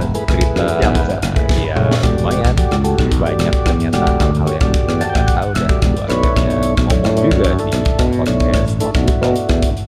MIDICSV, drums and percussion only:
0, 0, Header, 1, 2, 480
1, 0, Start_track
1, 0, Key_signature, 2, "minor"
1, 0, Tempo, 542495
1, 1803, Time_signature, 4, 2, 24, 8
1, 8732, End_track
2, 0, Start_track
2, 0, Title_t, "Drums"
2, 10, Note_on_c, 9, 42, 34
2, 99, Note_off_c, 9, 42, 0
2, 130, Note_on_c, 9, 42, 51
2, 218, Note_off_c, 9, 42, 0
2, 251, Note_on_c, 9, 36, 73
2, 254, Note_on_c, 9, 42, 34
2, 262, Note_on_c, 9, 37, 78
2, 340, Note_off_c, 9, 36, 0
2, 343, Note_off_c, 9, 42, 0
2, 351, Note_off_c, 9, 37, 0
2, 364, Note_on_c, 9, 42, 80
2, 365, Note_on_c, 9, 36, 119
2, 452, Note_off_c, 9, 42, 0
2, 453, Note_off_c, 9, 36, 0
2, 496, Note_on_c, 9, 37, 68
2, 585, Note_off_c, 9, 37, 0
2, 602, Note_on_c, 9, 42, 49
2, 690, Note_off_c, 9, 42, 0
2, 728, Note_on_c, 9, 36, 75
2, 730, Note_on_c, 9, 42, 31
2, 737, Note_on_c, 9, 37, 79
2, 817, Note_off_c, 9, 36, 0
2, 818, Note_off_c, 9, 42, 0
2, 826, Note_off_c, 9, 37, 0
2, 842, Note_on_c, 9, 42, 72
2, 843, Note_on_c, 9, 36, 78
2, 930, Note_off_c, 9, 42, 0
2, 931, Note_off_c, 9, 36, 0
2, 969, Note_on_c, 9, 42, 35
2, 1058, Note_off_c, 9, 42, 0
2, 1083, Note_on_c, 9, 42, 58
2, 1091, Note_on_c, 9, 37, 76
2, 1171, Note_off_c, 9, 42, 0
2, 1179, Note_off_c, 9, 37, 0
2, 1205, Note_on_c, 9, 36, 84
2, 1205, Note_on_c, 9, 42, 41
2, 1294, Note_off_c, 9, 36, 0
2, 1294, Note_off_c, 9, 42, 0
2, 1321, Note_on_c, 9, 36, 95
2, 1328, Note_on_c, 9, 38, 47
2, 1409, Note_off_c, 9, 36, 0
2, 1417, Note_off_c, 9, 38, 0
2, 1562, Note_on_c, 9, 45, 71
2, 1651, Note_off_c, 9, 45, 0
2, 1694, Note_on_c, 9, 38, 70
2, 1783, Note_off_c, 9, 38, 0
2, 1798, Note_on_c, 9, 42, 81
2, 1800, Note_on_c, 9, 36, 75
2, 1806, Note_on_c, 9, 37, 76
2, 1887, Note_off_c, 9, 42, 0
2, 1889, Note_off_c, 9, 36, 0
2, 1895, Note_off_c, 9, 37, 0
2, 1929, Note_on_c, 9, 42, 37
2, 2018, Note_off_c, 9, 42, 0
2, 2043, Note_on_c, 9, 42, 61
2, 2131, Note_off_c, 9, 42, 0
2, 2164, Note_on_c, 9, 36, 85
2, 2167, Note_on_c, 9, 42, 37
2, 2175, Note_on_c, 9, 37, 78
2, 2253, Note_off_c, 9, 36, 0
2, 2256, Note_off_c, 9, 42, 0
2, 2264, Note_off_c, 9, 37, 0
2, 2279, Note_on_c, 9, 36, 106
2, 2281, Note_on_c, 9, 42, 84
2, 2368, Note_off_c, 9, 36, 0
2, 2369, Note_off_c, 9, 42, 0
2, 2399, Note_on_c, 9, 42, 32
2, 2407, Note_on_c, 9, 37, 66
2, 2488, Note_off_c, 9, 42, 0
2, 2495, Note_off_c, 9, 37, 0
2, 2518, Note_on_c, 9, 42, 56
2, 2606, Note_off_c, 9, 42, 0
2, 2641, Note_on_c, 9, 36, 81
2, 2648, Note_on_c, 9, 37, 75
2, 2730, Note_off_c, 9, 36, 0
2, 2736, Note_off_c, 9, 37, 0
2, 2757, Note_on_c, 9, 36, 75
2, 2757, Note_on_c, 9, 42, 78
2, 2845, Note_off_c, 9, 36, 0
2, 2845, Note_off_c, 9, 42, 0
2, 2886, Note_on_c, 9, 42, 31
2, 2975, Note_off_c, 9, 42, 0
2, 3000, Note_on_c, 9, 42, 58
2, 3008, Note_on_c, 9, 37, 73
2, 3089, Note_off_c, 9, 42, 0
2, 3097, Note_off_c, 9, 37, 0
2, 3122, Note_on_c, 9, 36, 82
2, 3123, Note_on_c, 9, 42, 41
2, 3210, Note_off_c, 9, 36, 0
2, 3212, Note_off_c, 9, 42, 0
2, 3237, Note_on_c, 9, 36, 91
2, 3237, Note_on_c, 9, 42, 68
2, 3245, Note_on_c, 9, 37, 84
2, 3325, Note_off_c, 9, 36, 0
2, 3326, Note_off_c, 9, 42, 0
2, 3334, Note_off_c, 9, 37, 0
2, 3363, Note_on_c, 9, 42, 35
2, 3451, Note_off_c, 9, 42, 0
2, 3477, Note_on_c, 9, 42, 51
2, 3485, Note_on_c, 9, 37, 64
2, 3565, Note_off_c, 9, 42, 0
2, 3573, Note_off_c, 9, 37, 0
2, 3600, Note_on_c, 9, 42, 35
2, 3601, Note_on_c, 9, 36, 66
2, 3688, Note_off_c, 9, 42, 0
2, 3690, Note_off_c, 9, 36, 0
2, 3717, Note_on_c, 9, 36, 74
2, 3717, Note_on_c, 9, 42, 69
2, 3725, Note_on_c, 9, 37, 75
2, 3805, Note_off_c, 9, 42, 0
2, 3806, Note_off_c, 9, 36, 0
2, 3813, Note_off_c, 9, 37, 0
2, 3846, Note_on_c, 9, 42, 33
2, 3935, Note_off_c, 9, 42, 0
2, 3958, Note_on_c, 9, 42, 53
2, 4046, Note_off_c, 9, 42, 0
2, 4074, Note_on_c, 9, 42, 34
2, 4078, Note_on_c, 9, 36, 80
2, 4082, Note_on_c, 9, 37, 77
2, 4163, Note_off_c, 9, 42, 0
2, 4167, Note_off_c, 9, 36, 0
2, 4171, Note_off_c, 9, 37, 0
2, 4194, Note_on_c, 9, 36, 103
2, 4194, Note_on_c, 9, 42, 74
2, 4282, Note_off_c, 9, 42, 0
2, 4283, Note_off_c, 9, 36, 0
2, 4323, Note_on_c, 9, 37, 68
2, 4412, Note_off_c, 9, 37, 0
2, 4432, Note_on_c, 9, 42, 51
2, 4520, Note_off_c, 9, 42, 0
2, 4557, Note_on_c, 9, 42, 35
2, 4558, Note_on_c, 9, 36, 75
2, 4565, Note_on_c, 9, 37, 78
2, 4646, Note_off_c, 9, 36, 0
2, 4646, Note_off_c, 9, 42, 0
2, 4654, Note_off_c, 9, 37, 0
2, 4670, Note_on_c, 9, 42, 72
2, 4673, Note_on_c, 9, 36, 78
2, 4758, Note_off_c, 9, 42, 0
2, 4761, Note_off_c, 9, 36, 0
2, 4796, Note_on_c, 9, 42, 31
2, 4884, Note_off_c, 9, 42, 0
2, 4912, Note_on_c, 9, 42, 57
2, 4920, Note_on_c, 9, 37, 90
2, 5001, Note_off_c, 9, 42, 0
2, 5009, Note_off_c, 9, 37, 0
2, 5036, Note_on_c, 9, 42, 38
2, 5037, Note_on_c, 9, 36, 82
2, 5125, Note_off_c, 9, 42, 0
2, 5126, Note_off_c, 9, 36, 0
2, 5149, Note_on_c, 9, 42, 76
2, 5152, Note_on_c, 9, 36, 104
2, 5157, Note_on_c, 9, 37, 82
2, 5238, Note_off_c, 9, 42, 0
2, 5241, Note_off_c, 9, 36, 0
2, 5246, Note_off_c, 9, 37, 0
2, 5278, Note_on_c, 9, 42, 37
2, 5366, Note_off_c, 9, 42, 0
2, 5393, Note_on_c, 9, 42, 50
2, 5401, Note_on_c, 9, 37, 68
2, 5481, Note_off_c, 9, 42, 0
2, 5489, Note_off_c, 9, 37, 0
2, 5516, Note_on_c, 9, 36, 72
2, 5517, Note_on_c, 9, 42, 35
2, 5605, Note_off_c, 9, 36, 0
2, 5606, Note_off_c, 9, 42, 0
2, 5631, Note_on_c, 9, 36, 68
2, 5631, Note_on_c, 9, 42, 72
2, 5639, Note_on_c, 9, 37, 81
2, 5720, Note_off_c, 9, 36, 0
2, 5720, Note_off_c, 9, 42, 0
2, 5728, Note_off_c, 9, 37, 0
2, 5752, Note_on_c, 9, 42, 39
2, 5840, Note_off_c, 9, 42, 0
2, 5863, Note_on_c, 9, 42, 61
2, 5952, Note_off_c, 9, 42, 0
2, 5991, Note_on_c, 9, 42, 39
2, 5994, Note_on_c, 9, 36, 72
2, 5999, Note_on_c, 9, 37, 82
2, 6079, Note_off_c, 9, 42, 0
2, 6082, Note_off_c, 9, 36, 0
2, 6087, Note_off_c, 9, 37, 0
2, 6103, Note_on_c, 9, 42, 86
2, 6109, Note_on_c, 9, 36, 120
2, 6192, Note_off_c, 9, 42, 0
2, 6197, Note_off_c, 9, 36, 0
2, 6229, Note_on_c, 9, 42, 33
2, 6237, Note_on_c, 9, 37, 76
2, 6318, Note_off_c, 9, 42, 0
2, 6326, Note_off_c, 9, 37, 0
2, 6342, Note_on_c, 9, 42, 57
2, 6430, Note_off_c, 9, 42, 0
2, 6471, Note_on_c, 9, 36, 82
2, 6473, Note_on_c, 9, 37, 76
2, 6560, Note_off_c, 9, 36, 0
2, 6561, Note_off_c, 9, 37, 0
2, 6583, Note_on_c, 9, 42, 72
2, 6589, Note_on_c, 9, 36, 70
2, 6671, Note_off_c, 9, 42, 0
2, 6677, Note_off_c, 9, 36, 0
2, 6712, Note_on_c, 9, 42, 39
2, 6800, Note_off_c, 9, 42, 0
2, 6829, Note_on_c, 9, 42, 60
2, 6837, Note_on_c, 9, 37, 72
2, 6917, Note_off_c, 9, 42, 0
2, 6925, Note_off_c, 9, 37, 0
2, 6946, Note_on_c, 9, 42, 40
2, 6954, Note_on_c, 9, 36, 84
2, 7035, Note_off_c, 9, 42, 0
2, 7042, Note_off_c, 9, 36, 0
2, 7068, Note_on_c, 9, 42, 75
2, 7071, Note_on_c, 9, 36, 101
2, 7076, Note_on_c, 9, 37, 78
2, 7156, Note_off_c, 9, 42, 0
2, 7160, Note_off_c, 9, 36, 0
2, 7164, Note_off_c, 9, 37, 0
2, 7189, Note_on_c, 9, 42, 33
2, 7277, Note_off_c, 9, 42, 0
2, 7306, Note_on_c, 9, 42, 57
2, 7314, Note_on_c, 9, 37, 74
2, 7394, Note_off_c, 9, 42, 0
2, 7402, Note_off_c, 9, 37, 0
2, 7430, Note_on_c, 9, 42, 30
2, 7436, Note_on_c, 9, 36, 70
2, 7519, Note_off_c, 9, 42, 0
2, 7524, Note_off_c, 9, 36, 0
2, 7552, Note_on_c, 9, 42, 75
2, 7553, Note_on_c, 9, 36, 72
2, 7560, Note_on_c, 9, 37, 81
2, 7640, Note_off_c, 9, 42, 0
2, 7642, Note_off_c, 9, 36, 0
2, 7648, Note_off_c, 9, 37, 0
2, 7677, Note_on_c, 9, 42, 37
2, 7765, Note_off_c, 9, 42, 0
2, 7790, Note_on_c, 9, 42, 60
2, 7878, Note_off_c, 9, 42, 0
2, 7912, Note_on_c, 9, 42, 34
2, 7916, Note_on_c, 9, 36, 84
2, 7920, Note_on_c, 9, 37, 81
2, 8001, Note_off_c, 9, 42, 0
2, 8005, Note_off_c, 9, 36, 0
2, 8009, Note_off_c, 9, 37, 0
2, 8030, Note_on_c, 9, 42, 79
2, 8034, Note_on_c, 9, 36, 104
2, 8119, Note_off_c, 9, 42, 0
2, 8123, Note_off_c, 9, 36, 0
2, 8165, Note_on_c, 9, 37, 70
2, 8254, Note_off_c, 9, 37, 0
2, 8278, Note_on_c, 9, 42, 50
2, 8366, Note_off_c, 9, 42, 0
2, 8395, Note_on_c, 9, 42, 31
2, 8401, Note_on_c, 9, 36, 72
2, 8403, Note_on_c, 9, 37, 80
2, 8483, Note_off_c, 9, 42, 0
2, 8489, Note_off_c, 9, 36, 0
2, 8491, Note_off_c, 9, 37, 0
2, 8515, Note_on_c, 9, 42, 78
2, 8517, Note_on_c, 9, 36, 72
2, 8604, Note_off_c, 9, 42, 0
2, 8605, Note_off_c, 9, 36, 0
2, 8642, Note_on_c, 9, 42, 34
2, 8730, Note_off_c, 9, 42, 0
2, 8732, End_track
0, 0, End_of_file